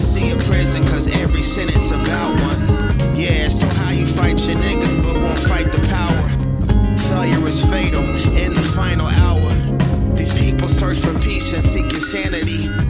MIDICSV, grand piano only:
0, 0, Header, 1, 2, 480
1, 0, Start_track
1, 0, Tempo, 618557
1, 1360, Time_signature, 4, 2, 24, 8
1, 9258, End_track
2, 0, Start_track
2, 0, Title_t, "Grand piano"
2, 0, Program_c, 0, 0
2, 0, Note_on_c, 0, 51, 92
2, 0, Note_on_c, 0, 56, 92
2, 0, Note_on_c, 0, 60, 89
2, 0, Note_on_c, 0, 65, 104
2, 150, Note_off_c, 0, 56, 0
2, 155, Note_off_c, 0, 51, 0
2, 156, Note_off_c, 0, 60, 0
2, 156, Note_on_c, 0, 61, 98
2, 161, Note_off_c, 0, 65, 0
2, 162, Note_on_c, 0, 56, 86
2, 167, Note_on_c, 0, 60, 87
2, 172, Note_on_c, 0, 65, 105
2, 1282, Note_off_c, 0, 61, 0
2, 1285, Note_off_c, 0, 56, 0
2, 1288, Note_off_c, 0, 60, 0
2, 1290, Note_off_c, 0, 65, 0
2, 1357, Note_on_c, 0, 49, 94
2, 1362, Note_on_c, 0, 54, 87
2, 1368, Note_on_c, 0, 56, 89
2, 1374, Note_on_c, 0, 63, 103
2, 1709, Note_off_c, 0, 49, 0
2, 1711, Note_off_c, 0, 54, 0
2, 1714, Note_off_c, 0, 56, 0
2, 1717, Note_off_c, 0, 63, 0
2, 1731, Note_on_c, 0, 49, 92
2, 1737, Note_on_c, 0, 54, 90
2, 1742, Note_on_c, 0, 56, 83
2, 1748, Note_on_c, 0, 63, 104
2, 1821, Note_off_c, 0, 49, 0
2, 1827, Note_off_c, 0, 54, 0
2, 1832, Note_off_c, 0, 56, 0
2, 1833, Note_on_c, 0, 49, 91
2, 1838, Note_off_c, 0, 63, 0
2, 1839, Note_on_c, 0, 54, 87
2, 1844, Note_on_c, 0, 56, 92
2, 1849, Note_on_c, 0, 63, 96
2, 2310, Note_off_c, 0, 49, 0
2, 2315, Note_off_c, 0, 54, 0
2, 2318, Note_on_c, 0, 39, 100
2, 2319, Note_off_c, 0, 56, 0
2, 2322, Note_on_c, 0, 49, 85
2, 2325, Note_off_c, 0, 63, 0
2, 2327, Note_on_c, 0, 54, 81
2, 2331, Note_on_c, 0, 56, 90
2, 2335, Note_on_c, 0, 65, 96
2, 2538, Note_off_c, 0, 39, 0
2, 2543, Note_off_c, 0, 49, 0
2, 2547, Note_off_c, 0, 54, 0
2, 2550, Note_off_c, 0, 56, 0
2, 2550, Note_on_c, 0, 39, 94
2, 2552, Note_off_c, 0, 65, 0
2, 2554, Note_on_c, 0, 49, 91
2, 2558, Note_on_c, 0, 54, 91
2, 2563, Note_on_c, 0, 56, 94
2, 2568, Note_on_c, 0, 65, 110
2, 3005, Note_off_c, 0, 39, 0
2, 3007, Note_off_c, 0, 49, 0
2, 3009, Note_off_c, 0, 54, 0
2, 3011, Note_off_c, 0, 56, 0
2, 3013, Note_off_c, 0, 65, 0
2, 3025, Note_on_c, 0, 39, 77
2, 3029, Note_on_c, 0, 49, 74
2, 3034, Note_on_c, 0, 54, 72
2, 3038, Note_on_c, 0, 56, 65
2, 3042, Note_on_c, 0, 65, 85
2, 3257, Note_off_c, 0, 39, 0
2, 3259, Note_off_c, 0, 49, 0
2, 3262, Note_off_c, 0, 54, 0
2, 3264, Note_off_c, 0, 56, 0
2, 3266, Note_off_c, 0, 65, 0
2, 3271, Note_on_c, 0, 51, 96
2, 3276, Note_on_c, 0, 56, 86
2, 3283, Note_on_c, 0, 60, 83
2, 3288, Note_on_c, 0, 65, 108
2, 3625, Note_off_c, 0, 51, 0
2, 3628, Note_off_c, 0, 56, 0
2, 3631, Note_off_c, 0, 60, 0
2, 3634, Note_off_c, 0, 65, 0
2, 3660, Note_on_c, 0, 51, 90
2, 3665, Note_on_c, 0, 56, 84
2, 3670, Note_on_c, 0, 60, 82
2, 3676, Note_on_c, 0, 65, 109
2, 3738, Note_off_c, 0, 51, 0
2, 3744, Note_off_c, 0, 56, 0
2, 3749, Note_off_c, 0, 60, 0
2, 3749, Note_on_c, 0, 51, 96
2, 3755, Note_off_c, 0, 65, 0
2, 3756, Note_on_c, 0, 56, 94
2, 3761, Note_on_c, 0, 60, 88
2, 3990, Note_off_c, 0, 56, 0
2, 3995, Note_off_c, 0, 51, 0
2, 3996, Note_off_c, 0, 60, 0
2, 3996, Note_on_c, 0, 61, 101
2, 4001, Note_on_c, 0, 56, 90
2, 4008, Note_on_c, 0, 60, 88
2, 4013, Note_on_c, 0, 65, 107
2, 5122, Note_off_c, 0, 61, 0
2, 5125, Note_off_c, 0, 56, 0
2, 5128, Note_off_c, 0, 60, 0
2, 5130, Note_off_c, 0, 65, 0
2, 5195, Note_on_c, 0, 49, 93
2, 5200, Note_on_c, 0, 54, 87
2, 5205, Note_on_c, 0, 56, 94
2, 5212, Note_on_c, 0, 63, 107
2, 5548, Note_off_c, 0, 49, 0
2, 5550, Note_off_c, 0, 54, 0
2, 5553, Note_off_c, 0, 56, 0
2, 5556, Note_off_c, 0, 63, 0
2, 5571, Note_on_c, 0, 49, 94
2, 5575, Note_on_c, 0, 54, 86
2, 5581, Note_on_c, 0, 56, 82
2, 5586, Note_on_c, 0, 63, 106
2, 5660, Note_off_c, 0, 49, 0
2, 5667, Note_off_c, 0, 54, 0
2, 5672, Note_off_c, 0, 56, 0
2, 5672, Note_on_c, 0, 49, 87
2, 5677, Note_off_c, 0, 63, 0
2, 5678, Note_on_c, 0, 54, 83
2, 5683, Note_on_c, 0, 56, 90
2, 5688, Note_on_c, 0, 63, 97
2, 6147, Note_off_c, 0, 49, 0
2, 6152, Note_off_c, 0, 54, 0
2, 6155, Note_on_c, 0, 39, 99
2, 6156, Note_off_c, 0, 56, 0
2, 6159, Note_on_c, 0, 49, 85
2, 6164, Note_off_c, 0, 63, 0
2, 6164, Note_on_c, 0, 54, 82
2, 6168, Note_on_c, 0, 56, 91
2, 6173, Note_on_c, 0, 65, 94
2, 6377, Note_off_c, 0, 39, 0
2, 6381, Note_off_c, 0, 49, 0
2, 6385, Note_off_c, 0, 54, 0
2, 6389, Note_off_c, 0, 56, 0
2, 6389, Note_on_c, 0, 39, 98
2, 6391, Note_off_c, 0, 65, 0
2, 6393, Note_on_c, 0, 49, 87
2, 6397, Note_on_c, 0, 54, 89
2, 6401, Note_on_c, 0, 56, 89
2, 6405, Note_on_c, 0, 65, 104
2, 6844, Note_off_c, 0, 39, 0
2, 6846, Note_off_c, 0, 49, 0
2, 6848, Note_off_c, 0, 54, 0
2, 6850, Note_off_c, 0, 56, 0
2, 6852, Note_off_c, 0, 65, 0
2, 6866, Note_on_c, 0, 39, 79
2, 6870, Note_on_c, 0, 49, 73
2, 6875, Note_on_c, 0, 54, 69
2, 6879, Note_on_c, 0, 56, 66
2, 6883, Note_on_c, 0, 65, 86
2, 7097, Note_off_c, 0, 39, 0
2, 7100, Note_off_c, 0, 49, 0
2, 7102, Note_off_c, 0, 54, 0
2, 7103, Note_off_c, 0, 56, 0
2, 7106, Note_off_c, 0, 65, 0
2, 7111, Note_on_c, 0, 51, 92
2, 7115, Note_on_c, 0, 56, 84
2, 7121, Note_on_c, 0, 60, 80
2, 7128, Note_on_c, 0, 65, 97
2, 7466, Note_off_c, 0, 51, 0
2, 7468, Note_off_c, 0, 56, 0
2, 7471, Note_off_c, 0, 60, 0
2, 7474, Note_off_c, 0, 65, 0
2, 7497, Note_on_c, 0, 51, 82
2, 7503, Note_on_c, 0, 56, 78
2, 7508, Note_on_c, 0, 60, 81
2, 7513, Note_on_c, 0, 65, 105
2, 7576, Note_off_c, 0, 51, 0
2, 7582, Note_off_c, 0, 56, 0
2, 7587, Note_off_c, 0, 60, 0
2, 7588, Note_on_c, 0, 51, 90
2, 7593, Note_on_c, 0, 56, 86
2, 7594, Note_off_c, 0, 65, 0
2, 7599, Note_on_c, 0, 60, 83
2, 7605, Note_on_c, 0, 65, 104
2, 7830, Note_off_c, 0, 56, 0
2, 7834, Note_off_c, 0, 51, 0
2, 7834, Note_off_c, 0, 60, 0
2, 7836, Note_on_c, 0, 61, 98
2, 7840, Note_off_c, 0, 65, 0
2, 7841, Note_on_c, 0, 56, 85
2, 7846, Note_on_c, 0, 60, 84
2, 7852, Note_on_c, 0, 65, 105
2, 8962, Note_off_c, 0, 61, 0
2, 8965, Note_off_c, 0, 56, 0
2, 8967, Note_off_c, 0, 60, 0
2, 8970, Note_off_c, 0, 65, 0
2, 9038, Note_on_c, 0, 49, 91
2, 9044, Note_on_c, 0, 54, 87
2, 9049, Note_on_c, 0, 56, 89
2, 9055, Note_on_c, 0, 63, 104
2, 9258, Note_off_c, 0, 49, 0
2, 9258, Note_off_c, 0, 54, 0
2, 9258, Note_off_c, 0, 56, 0
2, 9258, Note_off_c, 0, 63, 0
2, 9258, End_track
0, 0, End_of_file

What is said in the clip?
see a prison, cause every sentence about one. Yeah, so how you fight your niggas but won't fight the power? Failure is fatal in the final hour. These people search for peace and seek insanity.